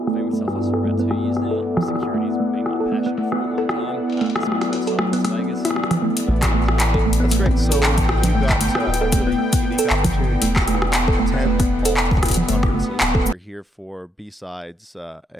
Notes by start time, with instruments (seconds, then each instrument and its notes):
Already playing: analog synth pad B3 E4 A4 D5
0.07 analog synth pad G2, synth arpeggio sound A3, cross-stick, closed hi-hat
0.33 synth arpeggio sound A3
0.47 analog synth pad F#5, cross-stick, closed hi-hat
0.59 closed hi-hat
0.73 synth arpeggio sound A4, cross-stick, closed hi-hat
0.85 synth arpeggio sound A3
0.99 synth arpeggio sound B3, closed hi-hat
1.11 synth arpeggio sound A3, cross-stick, closed hi-hat
1.25 synth arpeggio sound B3
1.37 cross-stick
1.51 synth arpeggio sound A4, closed hi-hat
1.54 closed hi-hat
1.57 closed hi-hat
1.60 closed hi-hat
1.62 closed hi-hat
1.66 closed hi-hat
1.70 closed hi-hat
1.73 cross-stick, closed hi-hat
1.77 closed hi-hat, low conga
1.83 cross-stick
1.88 cross-stick
1.95 cross-stick
2.03 cross-stick
2.14 synth arpeggio sound A3, closed hi-hat
2.40 synth arpeggio sound A3
2.54 closed hi-hat
2.66 cross-stick, closed hi-hat
2.80 synth arpeggio sound A4, closed hi-hat
2.88 synth arpeggio sound A3, closed hi-hat
2.97 closed hi-hat
3.06 synth arpeggio sound B3, closed hi-hat
3.18 synth arpeggio sound A3, closed hi-hat
3.32 synth arpeggio sound B3, cross-stick
3.58 synth arpeggio sound A4, closed hi-hat
3.69 cross-stick, closed hi-hat
4.10 closed hi-hat
4.12 closed hi-hat
4.17 closed hi-hat
4.21 analog synth pad F#3, synth arpeggio sound A3, closed hi-hat
4.26 closed hi-hat
4.30 closed hi-hat
4.36 cross-stick, closed hi-hat
4.43 synth arpeggio sound A3, cross-stick
4.52 cross-stick
4.61 cross-stick, closed hi-hat
4.73 closed hi-hat
4.87 synth arpeggio sound A4, closed hi-hat
4.99 synth arpeggio sound A3, cross-stick
5.13 synth arpeggio sound B3, closed hi-hat
5.24 synth arpeggio sound A3, cross-stick, closed hi-hat
5.39 synth arpeggio sound C4
5.65 synth arpeggio sound E4, cross-stick, closed hi-hat
5.71 cross-stick
5.76 cross-stick
5.84 cross-stick
5.91 cross-stick, closed hi-hat, low conga
6.02 synth arpeggio sound A3
6.17 closed hi-hat
6.28 sub bass A1, synth arpeggio sound A3
6.42 kick, cross-stick, clap, closed hi-hat
6.45 cross-stick
6.48 cross-stick
6.51 synth arpeggio sound A3, cross-stick
6.68 cross-stick
6.80 clap, closed hi-hat
6.94 synth arpeggio sound A4, kick
7.06 synth arpeggio sound A3
7.13 closed hi-hat
7.20 synth arpeggio sound B3, analog synth pad G5
7.31 synth arpeggio sound A3, closed hi-hat
7.46 synth arpeggio sound C4, kick
7.72 synth arpeggio sound A4, closed hi-hat, cabasa
7.83 clap
7.98 kick, closed hi-hat
8.09 cross-stick
8.23 closed hi-hat, low conga
8.35 sub bass G1, synth arpeggio sound A3, analog synth pad B3
8.49 kick, clap
8.61 synth arpeggio sound A3, closed hi-hat
8.75 cross-stick
8.87 sub bass D1
8.94 closed hi-hat
9.01 synth arpeggio sound A4
9.12 synth arpeggio sound A3, kick, closed hi-hat, cabasa
9.27 synth arpeggio sound B3
9.38 synth arpeggio sound A3
9.53 synth arpeggio sound B3, kick, closed hi-hat, cabasa
9.79 synth arpeggio sound A4, closed hi-hat, cabasa
9.90 sub bass G1, clap
10.04 kick, closed hi-hat, low conga
10.42 sub bass E1, synth arpeggio sound A3, closed hi-hat
10.56 kick, cross-stick, clap
10.62 cross-stick
10.68 synth arpeggio sound A3, cross-stick, closed hi-hat
10.75 cross-stick
10.82 cross-stick
10.93 clap, closed hi-hat
11.08 synth arpeggio sound A4, kick
11.19 synth arpeggio sound A3
11.34 synth arpeggio sound B3
11.45 synth arpeggio sound A3
11.60 synth arpeggio sound B3, kick, closed hi-hat
11.85 synth arpeggio sound A4, closed hi-hat, cabasa
11.97 clap
12.11 kick
12.17 kick
12.23 kick, cross-stick, closed hi-hat
12.26 closed hi-hat
12.29 kick, closed hi-hat
12.31 closed hi-hat
12.34 closed hi-hat, low conga
12.49 sub bass F#1, synth arpeggio sound A3, closed hi-hat
12.63 kick, cross-stick
12.74 synth arpeggio sound A3
13.00 sub bass D1, clap
13.05 analog synth pad E4 A4
13.15 synth arpeggio sound A4, kick
13.26 synth arpeggio sound A3, cabasa